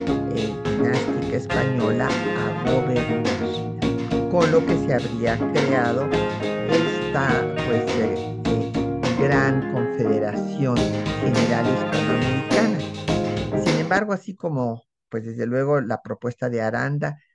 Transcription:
Already playing: F3
0.07 C#2 C#3 G#3 C#4 F4 G#4, kick, closed hi-hat
0.37 closed hi-hat
0.65 G#1 C4 G#4, kick, snare, closed hi-hat
0.78 G#3 C#4 F4 G#4
0.93 G#1 C#4 A#4, snare, closed hi-hat
1.07 G#3 C4 C#4 F4 G#4
1.22 G1, kick, closed hi-hat
1.49 G#1 D#3 F3 G#3 C4 D#4 F4 G#4, kick, closed hi-hat
1.53 G#4
1.78 D#3 G#3 C4 D#4 G#4, closed hi-hat
1.95 C2
2.07 G#2 F3 F4, snare, closed hi-hat
2.23 G#3 C4 D#4 G#4
2.38 D#2, closed hi-hat
2.65 D#2 F#3 A#3 D#4 F#4 A#4, kick, closed hi-hat
2.96 D#2 D#3 D#4, kick, closed hi-hat
3.09 A#3 D#4 F#4 A#4
3.25 F#2, snare, closed hi-hat
3.38 A#3 D#4 F#4 A#4
3.53 A1, closed hi-hat
3.82 A#1 C#3 F3 A#3 C#4 F4 A#4, kick, closed hi-hat
3.97 snare
4.10 A#3 C#4 F4 A#4, kick, closed hi-hat
4.26 C#2
4.41 F2, snare, closed hi-hat
4.53 A#3 C#4 F4 A#4, snare
4.67 C#2 G#3 C#4 F4 G#4, kick, closed hi-hat
4.98 closed hi-hat
5.26 G#1, kick, snare, closed hi-hat
5.40 G#3 C#4 F4 G#4
5.55 G#1 C#4 A#4, snare, closed hi-hat
5.67 G#3 C#4 F4 G#4
5.72 D#4 C5
5.84 G1, closed hi-hat
6.00 C4 G#4
6.11 G#1 D#3 F3 G#3 C4 D#4 F4 G#4, kick, closed hi-hat
6.15 C4
6.29 snare, closed hi-hat
6.39 D#3 G#3 C4 D#4 G#4, closed hi-hat
6.58 A#1
6.69 F3 F4, snare, closed hi-hat
6.84 G#3 C4 D#4 G#4, snare
7.01 C2, closed hi-hat
7.16 F2
7.27 D#2 F#3 A#3 D#4 F#4 A#4, kick, closed hi-hat
7.31 A#3 F#4
7.57 D#2 D#3 D#4, kick, closed hi-hat
7.71 A#3 D#4 F#4 A#4, closed hi-hat
7.87 F#2, snare, closed hi-hat
8.01 A#3 D#4 F#4 A#4
8.16 A1, closed hi-hat
8.45 A#1 C#3 F3 A#3 C#4 F4 A#4, kick, closed hi-hat
8.61 closed hi-hat
8.74 A#3 C#4 F4 A#4, kick, closed hi-hat
8.89 C#2
9.03 F2 F4 C#5, snare, closed hi-hat
9.17 A#3 C#4 D#4 F4 A#4 C5
9.30 C#2 C#3 G#3 C#4 F4 G#4 A#4, kick, closed hi-hat
9.47 C4 G#4
9.62 G#3 F4
9.76 C4 G#4
10.04 G#3 C#4 F4 G#4
10.19 D#3 G3 A#3 G4
10.32 G3 A#3 D#4 G4
10.73 G#1 D#3 G#3 C4 G4 C5, kick, closed hi-hat, tambourine
10.77 D#4 G4
10.92 snare
11.06 D#3 D#4, kick, closed hi-hat
11.19 C2 G#3 C4 D#4 G4
11.33 D#2 F3 F4, snare, closed hi-hat, tambourine
11.49 closed hi-hat
11.64 G#2 G#3 C4 D#4 G4, closed hi-hat
11.92 D#2 D#3 D#4, closed hi-hat, tambourine
12.07 G#3 C4 D#4 G4
12.21 G#2, kick, snare, closed hi-hat
12.49 C3 G#3 C4 D#4 G4, snare, closed hi-hat, tambourine
12.78 G1, closed hi-hat
12.94 closed hi-hat
13.08 G#1 G#3 C4 D#4 F4, kick, closed hi-hat, tambourine
13.23 snare
13.37 kick, closed hi-hat
13.51 C2 G#3 C4 D#4 G4
13.66 snare, closed hi-hat, tambourine
13.80 muted fingered electric bass stroke
13.94 D#2 G#3 C4

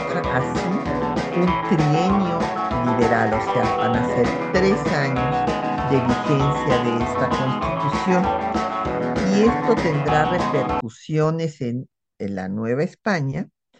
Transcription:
0.08 E2 C#3 B3 C#4 G#4 B5 D6, snare
0.22 E1 E2 B2 E3 F#3 G#3 B3 C#4 G#4 C#5 B5 D6, kick, snare
0.38 E2 B2 B3 C#4 G#4 B5 D6, snare
0.55 E2 C#3 C#4 G#4 D5 B5, kick, snare, hi-hat pedal
0.69 E2 C#3 B3 C#4 G#4, muted upright bass stroke, snare
0.78 snare
0.85 B1 E2 D3 E3 G#3 B3 C#4 G#4, kick, snare
0.93 snare
1.00 E2 D3 F#3 G#3 C#4 G#4, snare
1.15 E2 C#3 G#3 B3 C#4 G#4, kick, snare, hi-hat pedal
1.31 E2 C#3 B3 C#4 G#4, muted upright bass stroke, snare
1.40 snare
1.47 A1 A2 E3 F#3 A3 C#4 A4, kick, snare
1.62 A2 E3 F#3 A3 C#4 A4, snare
1.77 A2 F#3 A3 C#4 A4, kick, snare, hi-hat pedal
1.93 A2 F#3 A3 B3 C#4 A4, muted upright bass stroke, snare
2.07 E1 A2 E3 F#3 G3 A3 C#4 A4 C6, kick, snare
2.12 C#6
2.24 A2 F#3 G3 A3 C#4 A4 B5, snare
2.40 A2 F#3 A3 C#4 A4 A5, kick, snare, hi-hat pedal
2.55 A2 F#3 A3 C#4 A4 G#5, muted upright bass stroke, snare
2.63 snare
2.70 A1 A2 E3 G3 C4 E4 A4 B5, kick, snare
2.86 A2 E3 G3 B3 C4 E4 A4 A5, snare
3.01 A2 F#3 G3 C4 E4 A4 A5, kick, snare, hi-hat pedal
3.16 A2 F#3 G3 C4 E4 A4, muted upright bass stroke, snare
3.25 snare
3.32 G1 A2 E3 G3 C4 E4 A4, kick, snare
3.41 F#5, snare
3.47 A2 G3 E4 A4 B4 G5, muted upright bass stroke, snare
3.62 F#1 A2 F#3 G3 C4 E4 A4 B4 G5, kick, snare, hi-hat pedal
3.78 A2 F#3 C4 E4 A4 B4 G5, muted upright bass stroke, snare
3.82 G3
3.93 E1 E2 B2 E3 G#3 B3 C#4 G#4 D5 B5, kick, snare
4.08 E2 B2 F#3 G#3 C#4 G#4 C#5 D5 B5, snare
4.12 B3
4.24 E2 C#3 G#3 B3 C#4 G#4 D5 B5, kick, snare, hi-hat pedal
4.39 E2 C#3 B3 C#4 G#4 B5 D6, muted upright bass stroke, snare
4.53 B1 E2 D3 E3 G#3 B3 C#4 G#4 B5 D6, kick, snare
4.63 snare
4.70 E2 D3 B3 C#4 G#4 B5 D6, snare
4.84 E2 C#3 G#3 C#4 G#4 D5 B5, kick, snare, hi-hat pedal
4.99 E2 C#3 B3 C#4 G#4, muted upright bass stroke, snare
5.15 B1 B2 D#3 F#3 G#3 B3 C#4 D#4 F#4, kick, snare
5.31 B2 F#3 B3 D#4 F#4, snare
5.45 B2 G#3 B3 D#4 F#4, kick, snare, hi-hat pedal
5.60 B2 D#3 G#3 B3 C#4 D#4 F#4, muted upright bass stroke, snare
5.70 snare
5.76 F#1 B2 G#3 A3 B3 D#4 F#4, kick, snare
5.86 snare
5.92 B2 A3 B3 D#4 F#4, snare
6.05 B2 G#3 D#5 A#5, kick, snare, hi-hat pedal
6.10 D#4 F#4 B5
6.22 B2 G#3 B3 D#4 F#4 D#5 B5, muted upright bass stroke, snare
6.38 B1 B2 D#3 F#3 G#3 B3 C#4 D#4 F#4 F#5 A5, kick, snare
6.53 B2 F#3 B3 D#4 F#4 F#5 A5, snare
6.68 B2 G#3 B3 D#4 A4 F#5, kick, snare, hi-hat pedal
6.83 B2 G#3 B3 D#4 F#4, muted upright bass stroke, snare
6.99 F#1 B2 G#3 A3 B3 D#4 F#4, kick, snare
7.08 snare
7.14 B2 D#3 G#3 A3 B3 C#4 D#4 F#4, snare
7.31 B2 G#3 F#4, kick, snare, hi-hat pedal
7.46 B2 G#3 B3 D#4 F#4, muted upright bass stroke, snare
7.59 A1 A2 E3 C6, kick, snare
7.63 F#3 A3 C#4 F#4 C#6
7.76 A2 E3 F#3 A3 C#4 F#4, snare
7.92 A2 F#3 A3 C#4 B5, kick, snare, hi-hat pedal
7.96 F#4
8.07 A2 F#3 A3 B3 C#4 F#4 A5, muted upright bass stroke, snare
8.16 snare
8.22 E2 A2 E3 F#3 G3 A3 C#4 F#4 A5, kick, snare
8.38 A2 F#3 G3 A3 C#4 F#4, snare
8.54 A2 F#3 A3 C#4 F#4, kick, snare, hi-hat pedal
8.68 A2 F#3 A3 C#4 F#4, muted upright bass stroke, snare
8.72 F#3
8.84 E1 E2 B2 E3 F#3 G#3 B3 C#4 G#4, kick, snare
9.00 E2 B2 B3 C#4 G#4, muted upright bass stroke, snare
9.14 F#1 E2 C#3 E3 B3 C#4 G#4, kick, snare, hi-hat pedal
9.30 E2 C#3 B3 C#4 G#4, muted upright bass stroke, snare
9.39 C6, snare
9.46 G#1 E2 D3 E3 B3 C#4 G#4 C#6, kick, snare
9.54 snare
9.60 E2 D3 B3 C#4 G#4, muted upright bass stroke, snare
9.76 A1 E2 C#3 E3 B3 C#4 G#4, kick, snare, hi-hat pedal
9.91 E2 C#3 B3 C#4 G#4 B5, muted upright bass stroke, snare
10.07 B1 B2 F#3 B3 D#4 G#4 G#5, kick, snare
10.22 B2 D#3 F#3 G#3 B3 C#4 D#4 G#4 F#5, snare
10.35 B2 F#3 G#3 B3 D#4 F5, kick, snare, hi-hat pedal
10.40 G#4 F#5
10.53 B2 G#3 B3 D#4 G#4, muted upright bass stroke, snare
10.67 F#1 B2 D#3 F#3 G#3 A3 B3 C#4 D#4 G#4, kick, snare
10.77 snare

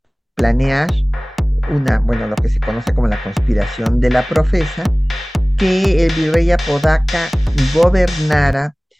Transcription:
0.39 kick
0.64 open hi-hat
0.89 kick
1.13 open hi-hat
1.38 kick
1.63 open hi-hat
1.88 kick
2.13 open hi-hat
2.38 kick
2.62 open hi-hat
2.87 kick
3.12 open hi-hat
3.37 kick, open hi-hat
3.61 open hi-hat
3.86 kick
4.11 open hi-hat
4.36 kick
4.61 open hi-hat
4.85 kick
5.10 open hi-hat
5.35 kick
5.60 open hi-hat
5.84 kick
6.09 open hi-hat
6.34 kick
6.59 open hi-hat
6.84 kick
7.08 open hi-hat
7.33 kick, open hi-hat
7.47 kick
7.58 open hi-hat
7.83 kick
8.07 open hi-hat
8.32 F#2, kick, closed hi-hat
8.46 closed hi-hat

